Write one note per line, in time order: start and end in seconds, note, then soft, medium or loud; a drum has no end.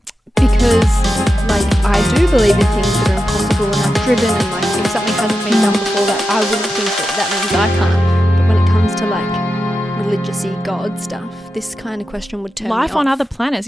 0.37 0.53 F3 medium
0.37 0.95 G#3 medium
0.37 0.53 G#3 medium
0.37 0.53 C4 medium
0.37 0.40 F4 medium
0.37 0.95 G#4 loud
0.37 0.53 G#4 medium
0.37 kick loud
0.37 snare soft
0.37 closed hi-hat medium
0.37 riser medium
0.37 shaker medium
0.48 0.52 G#4 medium
0.48 closed hi-hat soft
0.48 shaker soft
0.60 0.68 F2 medium
0.60 0.64 C5 medium
0.60 open hi-hat loud
0.71 0.79 F2 medium
0.71 0.86 F3 medium
0.71 0.86 G#3 medium
0.71 0.86 C4 medium
0.71 0.86 G#4 medium
0.71 0.73 F5 loud
0.71 closed hi-hat medium
0.71 shaker medium
0.82 kick loud
0.82 snare soft
0.82 closed hi-hat medium
0.82 shaker medium
0.93 1.09 F3 medium
0.93 1.09 G#3 medium
0.93 1.09 C4 medium
0.93 0.96 G#4 medium
0.93 1.09 G#4 medium
0.93 closed hi-hat soft
0.93 shaker soft
1.04 1.12 F2 medium
1.04 1.47 G3 medium
1.04 1.10 F4 medium
1.04 1.47 G4 medium
1.04 open hi-hat loud
1.15 1.24 F2 medium
1.15 1.31 F3 medium
1.15 1.31 G#3 medium
1.15 1.31 C4 medium
1.15 1.19 G#4 medium
1.15 1.31 G#4 medium
1.15 closed hi-hat soft
1.15 shaker medium
1.26 1.29 A#4 medium
1.26 kick loud
1.26 snare medium
1.26 closed hi-hat medium
1.26 shaker medium
1.38 1.42 D#5 loud
1.38 closed hi-hat soft
1.38 shaker soft
1.49 1.57 D#2 loud
1.49 1.65 D#3 medium
1.49 1.92 G3 medium
1.49 1.65 G3 medium
1.49 1.65 A#3 medium
1.49 1.92 G4 medium
1.49 1.65 G4 medium
1.49 1.55 A#4 loud
1.49 open hi-hat loud
1.60 1.68 C#2 medium
1.60 1.63 G4 loud
1.60 closed hi-hat medium
1.60 shaker medium
1.71 1.87 D#3 medium
1.71 1.87 G3 medium
1.71 1.87 A#3 medium
1.71 1.74 D#4 medium
1.71 1.87 G4 medium
1.71 kick loud
1.71 snare medium
1.71 closed hi-hat medium
1.71 shaker medium
1.82 1.85 G4 medium
1.82 closed hi-hat soft
1.82 shaker soft
1.94 2.02 D#2 loud
1.94 2.10 D#3 medium
1.94 2.52 F3 medium
1.94 2.10 G3 medium
1.94 2.10 A#3 medium
1.94 2.52 F4 loud
1.94 2.10 G4 medium
1.94 2.00 A#4 medium
1.94 open hi-hat loud
2.05 2.13 D#2 medium
2.05 2.07 D#5 medium
2.05 closed hi-hat medium
2.05 shaker medium
2.16 2.32 D#3 medium
2.16 2.32 F3 medium
2.16 2.32 A#3 medium
2.16 2.19 D#4 medium
2.16 2.32 F4 medium
2.16 kick loud
2.16 snare medium
2.16 closed hi-hat medium
2.16 shaker medium
2.27 2.31 F4 medium
2.27 closed hi-hat soft
2.27 shaker soft
2.39 2.47 A#1 medium
2.39 2.43 A#4 medium
2.39 open hi-hat loud
2.49 2.58 A#1 medium
2.49 2.66 D#3 medium
2.49 2.66 F3 medium
2.49 2.66 A#3 medium
2.49 2.66 F4 medium
2.49 2.52 D#5 loud
2.49 closed hi-hat medium
2.49 shaker medium
2.61 3.86 G#3 medium
2.61 3.86 G#4 medium
2.61 kick loud
2.61 snare medium
2.61 closed hi-hat medium
2.61 shaker medium
2.71 2.88 D#3 medium
2.71 2.88 F3 medium
2.71 2.88 A#3 medium
2.71 2.75 F4 medium
2.71 2.88 F4 medium
2.71 closed hi-hat soft
2.71 shaker soft
2.83 2.91 A#1 medium
2.83 2.89 D#4 medium
2.83 open hi-hat loud
2.94 3.03 A#1 medium
2.94 3.10 D#3 medium
2.94 3.10 F3 medium
2.94 3.10 A#3 medium
2.94 3.10 F4 medium
2.94 2.99 F4 medium
2.94 open hi-hat medium
2.94 shaker medium
3.05 3.08 C#5 medium
3.05 kick loud
3.05 snare medium
3.05 closed hi-hat medium
3.05 shaker medium
3.17 3.21 F5 loud
3.17 closed hi-hat soft
3.17 shaker soft
3.28 3.36 C#2 loud
3.28 3.44 C#3 medium
3.28 3.44 F3 medium
3.28 3.44 G#3 medium
3.28 3.44 F4 medium
3.28 3.34 C#5 loud
3.28 open hi-hat loud
3.39 3.47 G#1 medium
3.39 3.42 G#4 loud
3.39 closed hi-hat medium
3.39 shaker medium
3.51 3.66 C#3 medium
3.51 3.66 F3 medium
3.51 3.66 G#3 medium
3.51 3.53 F4 medium
3.51 3.66 F4 medium
3.51 kick loud
3.51 snare medium
3.51 closed hi-hat medium
3.51 shaker medium
3.62 3.64 G#4 medium
3.62 closed hi-hat soft
3.62 shaker soft
3.73 3.81 C#2 medium
3.73 3.89 C#3 medium
3.73 3.89 F3 medium
3.73 3.89 G#3 medium
3.73 3.89 F4 medium
3.73 3.79 C#5 medium
3.73 open hi-hat loud
3.84 3.92 C#2 medium
3.84 3.87 F5 medium
3.84 closed hi-hat medium
3.84 shaker medium
3.95 4.11 C3 medium
3.95 4.11 F3 medium
3.95 4.11 G#3 medium
3.95 4.54 G#3 medium
3.95 3.98 F4 medium
3.95 4.11 F4 medium
3.95 4.54 G#4 medium
3.95 kick loud
3.95 snare medium
3.95 closed hi-hat medium
3.95 shaker medium
4.06 4.11 G#4 medium
4.06 closed hi-hat soft
4.06 shaker soft
4.18 4.26 F2 loud
4.18 4.22 C5 medium
4.18 snare medium
4.18 open hi-hat loud
4.29 4.37 F2 medium
4.29 4.45 C3 medium
4.29 4.45 F3 medium
4.29 4.45 G#3 medium
4.29 4.45 F4 medium
4.29 4.31 F5 medium
4.29 closed hi-hat soft
4.29 shaker medium
4.40 4.43 C5 medium
4.40 kick loud
4.40 snare medium
4.40 closed hi-hat medium
4.40 shaker medium
4.51 4.67 C3 medium
4.51 4.67 F3 medium
4.51 4.67 G#3 medium
4.51 4.67 F4 medium
4.51 4.54 G#4 medium
4.51 closed hi-hat soft
4.51 shaker soft
4.63 4.71 F2 medium
4.63 4.83 G3 medium
4.63 4.69 F4 medium
4.63 4.83 G4 medium
4.63 snare medium
4.63 open hi-hat loud
4.73 4.82 F2 medium
4.73 4.89 C3 loud
4.73 4.89 F3 medium
4.73 4.89 G#3 medium
4.73 4.89 F4 medium
4.73 4.78 G#4 medium
4.73 closed hi-hat soft
4.73 shaker medium
4.85 5.43 G#3 medium
4.85 4.87 F4 medium
4.85 5.43 G#4 medium
4.85 kick loud
4.85 snare medium
4.85 closed hi-hat medium
4.85 shaker medium
4.96 5.00 G#4 loud
4.96 closed hi-hat soft
4.96 shaker soft
5.07 5.15 F2 medium
5.07 5.23 C3 medium
5.07 5.23 F3 medium
5.07 5.23 G#3 medium
5.07 5.23 F4 medium
5.07 5.11 C5 medium
5.07 snare medium
5.07 open hi-hat loud
5.18 5.27 D#2 medium
5.18 5.21 F5 loud
5.18 closed hi-hat medium
5.18 shaker medium
5.30 5.45 C3 medium
5.30 5.45 F3 medium
5.30 5.45 G#3 medium
5.30 5.45 F4 medium
5.30 5.32 C5 medium
5.30 kick loud
5.30 snare medium
5.30 closed hi-hat medium
5.30 shaker medium
5.40 5.43 G#4 medium
5.40 closed hi-hat soft
5.40 shaker soft
5.52 5.60 F2 loud
5.52 5.68 C3 medium
5.52 5.68 F3 loud
5.52 5.73 G3 medium
5.52 5.68 G#3 medium
5.52 5.58 F4 medium
5.52 5.68 F4 medium
5.52 5.73 G4 medium
5.52 snare medium
5.52 open hi-hat loud
5.63 5.71 F2 medium
5.63 5.67 G#4 medium
5.63 shaker medium
5.74 5.90 C3 medium
5.74 5.90 D#3 medium
5.74 6.17 G3 medium
5.74 5.90 G3 medium
5.74 5.90 D#4 medium
5.74 5.77 F4 medium
5.74 6.17 G4 loud
5.74 kick loud
5.74 snare medium
5.74 closed hi-hat medium
5.74 shaker medium
5.86 5.90 G4 loud
5.86 snare medium
5.86 closed hi-hat soft
5.86 shaker soft
5.97 6.05 C2 loud
5.97 6.01 C5 medium
5.97 snare medium
5.97 open hi-hat loud
6.08 6.16 C2 medium
6.08 6.24 C3 medium
6.08 6.24 D#3 medium
6.08 6.24 G3 medium
6.08 6.24 D#4 medium
6.08 6.10 F5 loud
6.08 snare medium
6.08 closed hi-hat medium
6.08 shaker medium
6.19 6.62 G3 medium
6.19 6.22 F4 medium
6.19 6.62 G4 loud
6.19 kick loud
6.19 snare loud
6.19 closed hi-hat medium
6.19 shaker medium
6.30 6.46 C3 medium
6.30 6.46 D#3 medium
6.30 6.46 G3 medium
6.30 6.46 D#4 medium
6.30 6.34 G4 loud
6.30 snare medium
6.30 closed hi-hat soft
6.30 shaker soft
6.42 6.50 C2 medium
6.42 6.46 C5 medium
6.42 snare loud
6.42 open hi-hat loud
6.52 6.61 C2 medium
6.52 6.68 C3 medium
6.52 6.68 D#3 medium
6.52 6.68 G3 medium
6.52 6.68 D#4 loud
6.52 6.55 F5 loud
6.52 snare medium
6.52 open hi-hat medium
6.52 shaker medium
6.64 6.85 G3 medium
6.64 6.66 F4 medium
6.64 6.85 G4 loud
6.64 kick loud
6.64 snare loud
6.64 closed hi-hat medium
6.64 shaker medium
6.70 snare medium
6.75 6.79 G4 loud
6.75 snare medium
6.75 closed hi-hat soft
6.75 shaker soft
6.81 snare medium
6.86 6.94 C2 loud
6.86 7.02 C3 medium
6.86 7.02 D#3 medium
6.86 7.02 G3 medium
6.86 7.07 G3 medium
6.86 7.02 D#4 medium
6.86 6.89 F4 medium
6.86 7.07 G4 loud
6.86 snare loud
6.86 open hi-hat loud
6.92 snare medium
6.98 7.06 A#1 medium
6.98 7.02 G4 loud
6.98 snare medium
6.98 closed hi-hat medium
6.98 shaker medium
7.03 snare loud
7.09 7.24 C3 medium
7.09 7.24 D#3 medium
7.09 7.24 G3 medium
7.09 7.29 G3 medium
7.09 7.24 D#4 medium
7.09 7.11 F4 medium
7.09 7.29 G4 loud
7.09 kick loud
7.09 snare loud
7.09 closed hi-hat medium
7.09 shaker medium
7.14 snare loud
7.20 7.24 G4 loud
7.20 snare loud
7.20 shaker soft
7.26 snare medium
7.31 7.39 C2 loud
7.31 7.47 C3 medium
7.31 7.47 D#3 medium
7.31 7.52 G3 medium
7.31 7.47 G3 medium
7.31 7.47 D#4 medium
7.31 7.34 F4 medium
7.31 7.52 G4 loud
7.31 snare loud
7.31 open hi-hat loud
7.37 snare loud
7.42 7.50 C2 medium
7.42 7.46 G4 loud
7.42 snare loud
7.42 shaker medium
7.48 snare loud
7.54 8.84 F2 loud
7.54 11.88 C3 medium
7.54 11.88 F3 medium
7.54 11.88 G#3 medium
7.54 12.20 C4 medium
7.54 11.88 F4 medium
7.54 7.75 F4 medium
7.54 snare loud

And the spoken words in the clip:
because like I do believe in things that are impossible and I'm driven and like if something hasn't been Mm. done before that I wouldn't think that that means I can't but when it comes to like religiously god stuff this kind of question would turn me Life on other planets.